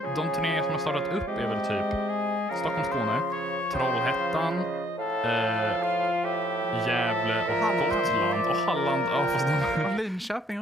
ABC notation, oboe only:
X:1
M:6/8
L:1/8
Q:3/8=48
K:Dblyd
V:1 name="Oboe"
A2 F G2 A | B c d c2 z | [K:F] A2 F G2 A | B c d B3 |]